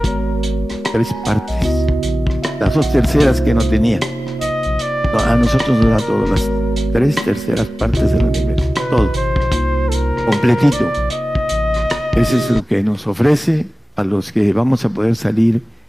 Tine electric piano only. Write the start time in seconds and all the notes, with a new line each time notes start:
0.03 G#3 B3 F#4 A#4
0.08 C#5
0.85 A#5
1.10 G#5
1.24 F#5
1.48 D#5
1.61 C#3 B3 E4 F#4
1.65 D#5
2.43 E5
2.67 D#5
2.82 F#5
3.07 E5
3.18 C3 A#3 D4 F4
3.22 C5
3.27 D#4
6.35 G#3 B3 F#4 A#4
6.40 C#5
7.93 B2 C#3 E4 F#4
7.97 D#5
9.50 C3 A#3 D#4 F4
9.55 C5
12.28 C3 A#3 D#4 F4 G4